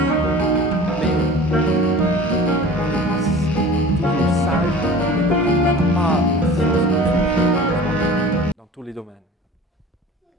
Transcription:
0.08 fingered electric bass D#2, saxophone section D#4, high timbale, long guiro
0.23 fingered electric bass A#1, upright piano D#4 F#4 A#4, high conga
0.40 upright piano D#4 F#4 G#4, high conga, high timbale, short guiro
0.55 high timbale, short guiro
0.71 fingered electric bass A#1, low conga, high timbale, long guiro
0.88 high timbale
1.03 fingered electric bass D#2, upright piano D#4 F#4 A#4, high conga, low conga, low timbale, short guiro
1.19 low timbale, short guiro
1.35 fingered electric bass D#2, high conga, long guiro
1.51 saxophone section F#3 A#3, upright piano D#4 F#4 A#4
1.66 fingered electric bass F#2, upright piano D#4 F#4 C#5, high conga, short guiro
1.82 short guiro
1.98 fingered electric bass A#1, saxophone section A#3 D#4, high conga, low conga, long guiro
2.30 fingered electric bass A#1, upright piano D#4 F#4 A#4, high conga, short guiro
2.46 saxophone section A#3 C#4, short guiro
2.61 fingered electric bass G#1, saxophone section G#3 B3, high conga, low conga, long guiro
2.78 upright piano B3 D#4 G#4
2.93 fingered electric bass B1, upright piano B3 D#4 G#4, high conga, short guiro
3.10 short guiro
3.25 fingered electric bass D#2, high conga, low conga, long guiro
3.55 fingered electric bass D#2, upright piano B3 D#4 G#4, high conga, low conga, short guiro
3.72 short guiro
3.87 fingered electric bass C#2, high conga, low conga, long guiro
4.02 saxophone section A#3 C#4, upright piano C#4 F4 G#4
4.18 fingered electric bass F2, upright piano C#4 F4 A#4, high conga, short guiro
4.35 short guiro
4.51 fingered electric bass G#1, saxophone section G#3 C#4, high conga, low conga, long guiro
4.63 saxophone section F4
4.67 saxophone section B3 D#4
4.82 fingered electric bass G#1, saxophone section G#3 D#4, upright piano C#4 F4 A#4, high conga, short guiro
4.99 saxophone section A#3 D4, short guiro
5.15 fingered electric bass A#1, high conga, long guiro
5.29 upright piano D4 F4 A#4, saxophone section D4 F4
5.46 fingered electric bass D2, upright piano D4 F4 G#4, high conga, short guiro
5.62 saxophone section D4 F4, short guiro
5.78 fingered electric bass F2, saxophone section A#3 D4, high conga, low conga, long guiro
6.09 fingered electric bass F2, upright piano D4 F4 G#4, high conga, low conga, short guiro
6.26 short guiro
6.42 fingered electric bass D#2, cowbell, high conga, low conga, long guiro
6.57 saxophone section F#3 A#3, upright piano D#4 F#4 A#4
6.73 fingered electric bass F#2, upright piano D#4 F#4 A#4, cowbell, high conga, short guiro
6.89 saxophone section B3 D#4, short guiro
7.05 fingered electric bass A#1, cowbell, high conga, low conga, long guiro
7.36 fingered electric bass A#1, upright piano D#4 F#4 A#4, cowbell, high conga, short guiro
7.54 saxophone section A#3 C#4, short guiro
7.69 fingered electric bass G#1, saxophone section G#3 B3, cowbell, high conga, long guiro
7.84 upright piano B3 D#4 G#4
8.00 fingered electric bass B1, upright piano B3 D#4 G#4, cowbell, high conga, short guiro
8.17 short guiro
8.32 fingered electric bass D#2, cowbell, high conga, low conga, long guiro

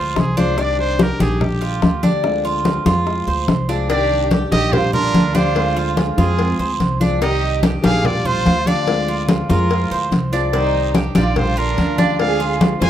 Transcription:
Already playing: upright bass D2, nylon-string guitar F3 G#3 C4 F4, trumpet F4, cuban tres C5
0.16 upright bass C2, muted nylon-string guitar stroke, high bongo, low bongo, high conga, short guiro
0.20 trumpet G#4
0.37 nylon-string guitar F3 G#3 C4 F4, cuban tres D4, trumpet C5, high bongo, high conga, short guiro
0.57 nylon-string guitar C3 D#3 G3 D4 G4, cuban tres D4, trumpet D5, high bongo, high conga, long guiro
0.79 trumpet C5, high bongo, high conga
0.99 nylon-string guitar D#3 G3 D4 G4, cuban tres G4, trumpet A#4, high bongo, high conga, short guiro
1.19 upright bass A#1, nylon-string guitar D#3 G3 D4 G4, cuban tres G4, trumpet G#4, high bongo, high conga, short guiro
1.41 nylon-string guitar D3 G3 D4 G4, trumpet G4, high bongo, high conga, low conga, long guiro
1.61 cuban tres F4, high bongo, high conga
1.82 upright bass D2, muted nylon-string guitar stroke, high bongo, low bongo, high conga, short guiro
2.03 nylon-string guitar G3 D4 G4, cuban tres D4, high conga, short guiro
2.24 nylon-string guitar D3 G#3 C4 F4, high bongo, high conga, long guiro
2.45 cuban tres F4, high conga
2.65 nylon-string guitar D3 G#3 C4 F4, high bongo, high conga, short guiro
2.85 upright bass F2, nylon-string guitar G#3 C4 F4, cuban tres F4, high bongo, high conga, short guiro
3.06 nylon-string guitar F3 G#3 C4 F4, high bongo, high conga, long guiro
3.27 upright bass D2, cuban tres C5, high bongo, high conga
3.48 upright bass C2, muted nylon-string guitar stroke, high bongo, low bongo, high conga, short guiro
3.69 nylon-string guitar F3 G#3 C4 F4, cuban tres D4, high bongo, short guiro
3.89 nylon-string guitar C3 D#3 G3 D4 G4, cuban tres D4, violin section G4, trumpet D5, cowbell, high conga, long guiro
4.11 high conga
4.31 nylon-string guitar D#3 G3 D4 G4, cuban tres G4, cowbell, high conga, short guiro
4.51 upright bass A#1, nylon-string guitar D#3 G3 D4 G4, violin section G4, cuban tres G4, trumpet D#5, cowbell, high conga, short guiro
4.72 nylon-string guitar D3 G3 D4 G4, violin section F4, trumpet C5, cowbell, high conga, low conga, long guiro
4.93 violin section D4, cuban tres F4, trumpet A#4, high conga, low conga
5.14 upright bass D2, muted nylon-string guitar stroke, cowbell, high conga, short guiro
5.34 nylon-string guitar G3 D4 G4, cuban tres D4, violin section F4, trumpet C5, cowbell, high conga, short guiro
5.55 nylon-string guitar D3 G#3 C4 F4, cowbell, high conga, long guiro
5.76 cuban tres F4, high conga
5.96 nylon-string guitar D3 G#3 C4 F4, cowbell, high conga, short guiro
6.17 upright bass F2, nylon-string guitar G#3 C4 F4, violin section C4, cuban tres F4, trumpet G#4, high conga, short guiro
6.38 nylon-string guitar F3 G#3 C4 F4, cowbell, high conga, long guiro
6.59 upright bass D2, cuban tres C5, high conga
6.80 upright bass C2, muted nylon-string guitar stroke, cowbell, high conga, short guiro
7.00 nylon-string guitar F3 G#3 C4 F4, cuban tres D4, high conga, short guiro
7.21 nylon-string guitar C3 D#3 G3 G4, cuban tres D#4, violin section G4, trumpet D#5, cowbell, long guiro
7.43 high conga
7.63 nylon-string guitar D#3 G3 D4 G4, cuban tres G4, cowbell, high conga, short guiro
7.82 upright bass A#1, nylon-string guitar D#3 G3 D4 G4, cuban tres G4, violin section G#4, trumpet F5, cowbell, high conga, short guiro
8.04 nylon-string guitar D3 G3 D4 G4, violin section F4, trumpet D5, cowbell, high conga, low conga, long guiro
8.25 cuban tres F4, violin section F4, trumpet C5, high conga, low conga
8.45 upright bass D2, muted nylon-string guitar stroke, cowbell, high conga, short guiro
8.66 nylon-string guitar G3 D4 G4, cuban tres D4, violin section F4, trumpet D5, cowbell, high conga, short guiro
8.86 nylon-string guitar D3 G#3 C4 F4, cowbell, high conga, long guiro
9.08 cuban tres F4, high conga
9.28 nylon-string guitar D3 G#3 C4 F4, cowbell, high conga, short guiro
9.49 upright bass F2, nylon-string guitar G#3 C4 F4, cuban tres F4, violin section F4, trumpet A#4, high conga, short guiro
9.70 nylon-string guitar F3 G#3 C4 F4, cowbell, high conga, long guiro
9.91 upright bass D2, cuban tres C5, high conga
10.12 upright bass C2, muted nylon-string guitar stroke, cowbell, high conga, short guiro
10.32 nylon-string guitar F3 G#3 C4 F4, cuban tres D4, short guiro
10.53 nylon-string guitar C3 D#3 G3 G4, violin section D#4, trumpet C5, cuban tres D5, cowbell, high conga, long guiro
10.74 high conga
10.95 nylon-string guitar D#3 G3 D4 G4, cuban tres G4, cowbell, high conga, short guiro
11.15 upright bass A#1, nylon-string guitar D#3 G3 D4 G4, violin section F4, cuban tres G4, trumpet D5, cowbell, high conga, short guiro
11.36 nylon-string guitar D3 G3 D4 G4, violin section F4, trumpet C5, cowbell, high conga, low conga, long guiro
11.57 violin section D4, cuban tres F4, trumpet A#4
11.78 upright bass D2, muted nylon-string guitar stroke, cowbell, high conga, short guiro
11.98 nylon-string guitar G3 D4 G4, cuban tres D4, violin section F4, trumpet D5, cowbell, high conga, short guiro
12.19 nylon-string guitar D3 G#3 C4 F4, violin section G#4, trumpet F5, cowbell, high conga, long guiro
12.40 cuban tres F4, high conga
12.60 nylon-string guitar D3 G#3 C4 F4, cowbell, high conga, short guiro
12.81 upright bass F2, nylon-string guitar G#3 C4 F4, cuban tres F4, violin section C5, trumpet G#5, high conga, short guiro

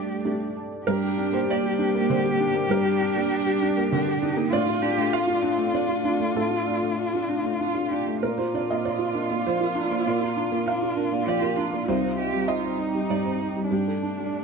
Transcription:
Already playing: felt piano G2 A3 D4 G4, analog synth pad A3 G4 D5, cello D4, violin G4
0.08 marimba D5
0.24 felt piano A3 D4 G4, marimba D5
0.41 marimba G4
0.56 marimba A5
0.73 marimba D5
0.87 felt piano G2 A#4, analog synth pad G3 G4 D5, cello D4, violin G4, marimba G4
1.02 felt piano G4, marimba G5
1.18 felt piano D4, marimba G5
1.33 felt piano A#3 C5, marimba G4
1.49 cello A#3, felt piano D5, marimba G5
1.64 felt piano G4
1.79 felt piano D4, marimba G4
1.95 felt piano A#3, marimba A#4
2.10 felt piano D3 C5, marimba A#4
2.25 felt piano G4, marimba G4
2.40 felt piano D4, marimba G5
2.54 felt piano A#3, marimba A#4
2.69 felt piano G2 A#4, cello D4, marimba G4
2.85 felt piano G4, marimba G5
3.00 felt piano D4, marimba G5
3.16 felt piano A#3, marimba G4
3.30 marimba G5
3.46 felt piano G4
3.62 felt piano D4, marimba G4
3.76 felt piano A#3, marimba A#4
3.92 felt piano D3, cello D4, marimba A#4
4.06 marimba G4, felt piano G4
4.21 felt piano D4, cello D#4, marimba G5
4.37 felt piano A#3, marimba A#4
4.52 felt piano A2 D5, analog synth pad A3 F4 D5, marimba D4, cello F4, violin F4
4.67 felt piano F4, marimba D5
4.82 felt piano D4, cello G4, marimba D5
4.97 felt piano A3, marimba D4
5.13 cello F4, marimba D5, felt piano F5
5.27 felt piano F4
5.43 cello C4, felt piano D4, marimba D4
5.58 felt piano A3, marimba F4
5.73 felt piano D4 D5, cello D4, marimba F4
5.89 marimba D4, felt piano F4
6.05 felt piano D4, marimba D5
6.20 felt piano A3
6.35 felt piano A2 A4, marimba D4, cello F4
6.51 felt piano F4, marimba D5
6.67 felt piano D4, marimba D5
6.81 felt piano A3, marimba D4
6.98 cello D4, marimba D5
7.14 felt piano F4
7.28 marimba D4, felt piano D4, cello D#4
7.44 felt piano A3, marimba F4
7.59 felt piano D4, marimba F4, cello F4
7.75 marimba D4, felt piano F4
7.90 felt piano D4, cello G4, marimba D5
8.06 felt piano A3, marimba F4
8.21 felt piano A#2 A#4, analog synth pad A#3 F4 D5, violin F4, cello F4, marimba A#4
8.37 felt piano F4 C5, marimba A#5
8.52 felt piano D4 D5, marimba A#5
8.67 felt piano A#3 D#5, marimba A#4
8.83 felt piano D5, marimba A#5
8.99 felt piano F4
9.13 felt piano D4, marimba A#4
9.30 felt piano A#3, marimba D5
9.45 felt piano F3 C5, marimba D5
9.61 felt piano F4, marimba A#4
9.75 felt piano D4, marimba A#5
9.91 felt piano A#3, marimba D5
10.06 felt piano A#2 D5, marimba A#4
10.21 felt piano F4, marimba A#5
10.36 felt piano D4, marimba A#5
10.52 felt piano A#3, marimba A#4
10.67 cello D4, felt piano F5, marimba A#5
10.82 felt piano F4
10.97 felt piano D4, marimba A#4
11.12 felt piano A#3, marimba D5
11.26 felt piano F3 D5, cello G4, marimba D5
11.42 felt piano F4, marimba A#4
11.56 felt piano D4, cello F4, marimba A#5
11.73 felt piano A#3, marimba D5
11.87 felt piano C2 C5, analog synth pad G3 D#4 G4, marimba C4, cello D#4
12.03 felt piano C5, marimba C5
12.17 felt piano D#4, cello G4, marimba C5
12.33 felt piano G3, marimba C4
12.48 violin D#4, cello F4, marimba C5, felt piano D#5
12.65 felt piano C5
12.79 marimba C4, felt piano D#4, cello D#4
12.94 felt piano G3, marimba D#4
13.10 felt piano G2 D5, marimba D#4
13.25 marimba C4, felt piano C5
13.39 felt piano D#4, marimba C5
13.56 felt piano G3, marimba D#4
13.70 felt piano G2 G4, analog synth pad A3 D5, cello D4, violin D4, marimba G4
13.87 felt piano A4, marimba A5
14.02 felt piano D4, marimba A5
14.18 felt piano G3, marimba G4
14.33 marimba A5

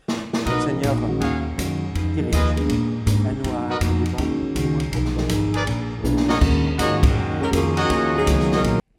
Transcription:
0.08 snare
0.33 snare
0.45 upright bass B1, hollow-body jazz guitar B2 A#3 D#4 F#4, trumpet section F#4 A#4 B4 D#5, kick, ride
0.70 grand piano F3 A#3 D#4 G#4
0.83 upright bass A#1, hollow-body jazz guitar B2 A#3 D#4 F#4, kick, hi-hat pedal, ride
1.08 grand piano D#3 G#3 C#4 F#4
1.20 upright bass D#2, hollow-body jazz guitar D#3 G#3 C#4 F#4, trumpet section F#4 G#4 C#5 F5, kick, ride
1.57 upright bass F#2, hollow-body jazz guitar D#3 G#3 C#4 F#4, kick, hi-hat pedal, ride
1.95 upright bass F2, hollow-body jazz guitar F3 D#4 G#4 B4, kick, ride
2.19 grand piano F3 A#3 D#4 G#4
2.32 upright bass D#2, hollow-body jazz guitar F3 D#4 G#4 B4, trumpet section F4 G#4 B4 D#5, kick, hi-hat pedal, ride
2.56 grand piano G#3 B3 D4 G#4, ride
2.69 upright bass A#2, hollow-body jazz guitar A#3 D4 G#4 B4, kick, ride
3.06 upright bass G#2, hollow-body jazz guitar A#3 D4 G#4 B4, kick, hi-hat pedal, ride
3.31 muted upright bass stroke
3.43 upright bass F#2, hollow-body jazz guitar B2 A#3 D#4 F#4, kick, ride
3.68 trumpet section F#4 A#4 B4 D#5
3.80 upright bass F2, hollow-body jazz guitar B2 A#3 D#4 F#4, kick, hi-hat pedal, ride
4.06 ride
4.18 upright bass D#2, hollow-body jazz guitar D#3 G#3 C#4 F#4, grand piano D#3 G#3 C#4 F#4, kick, ride
4.42 muted upright bass stroke
4.55 upright bass C#2, hollow-body jazz guitar D#3 G#3 C#4 F#4, kick, hi-hat pedal, ride
4.80 ride
4.92 upright bass B1, hollow-body jazz guitar F3 D#4 G#4 B4, kick, ride
5.05 snare
5.16 grand piano F3 A#3 D#4 G#4, snare
5.29 upright bass G#1, hollow-body jazz guitar F3 D#4 G#4 B4, kick, hi-hat pedal, ride
5.54 trumpet section G#4 A#4 B4 D5, ride
5.66 upright bass A#1, hollow-body jazz guitar A#3 D4 G#4 B4, kick, ride
6.03 upright bass B1, hollow-body jazz guitar A#3 D4 G#4 B4, grand piano B3 D4 F4 G#4, hi-hat pedal
6.17 snare
6.29 trumpet section F#4 A#4 C#5 D#5, snare
6.40 upright bass D#2, hollow-body jazz guitar D#3 A#3 C#4 F#4, grand piano G#3 C#4 F#4 A#4, kick, crash
6.78 upright bass G#2, hollow-body jazz guitar D#3 A#3 C#4 F#4, saxophone section F3 A#3 C#4 G#4, trumpet section F#4 A#4 C#5 D#5, kick, hi-hat pedal, ride
7.03 saxophone section D#3 A#3 C#4 F#4, kick, ride
7.14 upright bass F#2, hollow-body jazz guitar D#3 A#3 C#4 F#4
7.40 saxophone section F#3 C#4 D#4 A#4, grand piano G#3 C#4 F#4 A#4
7.52 upright bass F2, hollow-body jazz guitar D#3 A#3 C#4 F#4, kick, hi-hat pedal, ride
7.56 saxophone section F3 A#3 C#4 G#4
7.77 saxophone section C#4, trumpet section F#4 A#4 C#5 D#5, ride
7.81 saxophone section D#3 A#3 F#4
7.89 upright bass D#2, hollow-body jazz guitar D#3 A#3 C#4 F#4, kick, ride
7.94 saxophone section F3 A#3 C#4 G#4
8.18 saxophone section F#3 C#4 D#4 G#4
8.27 upright bass C#2, hollow-body jazz guitar D#3 A#3 C#4 F#4, grand piano F#3 B3 F4 G#4, kick, hi-hat pedal, ride
8.40 snare
8.52 saxophone section F#3 C#4 D#4 A#4, trumpet section F#4 A#4 C#5 D#5, snare
8.64 upright bass A#1, hollow-body jazz guitar D#3 A#3 C#4 F#4, kick, ride

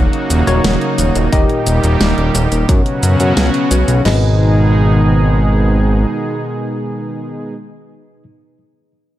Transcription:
Already playing: analog synth pad C#3 F#3 A#3 D#4 F#4, tine electric piano D#4 F#4 A#4 C#5
0.13 closed hi-hat
0.30 analog synth bass D#1, closed hi-hat, shaker
0.47 analog synth bass D#1, tine electric piano D#4 F#4 A#4 C#5, closed hi-hat, shaker
0.64 analog synth bass D#1, snare, closed hi-hat, shaker
0.81 closed hi-hat
0.98 analog synth bass D#1, closed hi-hat, shaker
1.15 analog synth bass D#1, closed hi-hat, shaker
1.32 analog synth bass D#1, analog synth pad A#2 D#3 G3 G4, tine electric piano D#4 G4 A#4 D#5, kick, closed hi-hat, shaker
1.50 closed hi-hat
1.67 analog synth bass D#1, closed hi-hat, shaker
1.84 analog synth bass D#1, closed hi-hat, shaker
2.01 analog synth bass D#1, snare, closed hi-hat, shaker
2.18 analog synth bass D#1, closed hi-hat
2.35 analog synth bass D#1, closed hi-hat, shaker
2.52 analog synth bass D#1, closed hi-hat, shaker
2.69 analog synth bass F#2, analog synth pad B2 C#3 F#3 C#4 F#4, kick, closed hi-hat, shaker
2.86 closed hi-hat
3.03 analog synth bass F#2, closed hi-hat, shaker
3.20 analog synth bass F#2, closed hi-hat, shaker
3.37 analog synth bass C#2, snare, closed hi-hat, shaker
3.54 closed hi-hat
3.71 analog synth bass B1, tine electric piano C#4 F#4 B4 C#5, closed hi-hat, shaker
3.88 analog synth bass B1, closed hi-hat, shaker
4.05 analog synth bass G#1, analog synth pad B2 D#3 G#3 D#4 G#4, tine electric piano D#4 G#4 B4 D#5, snare, crash

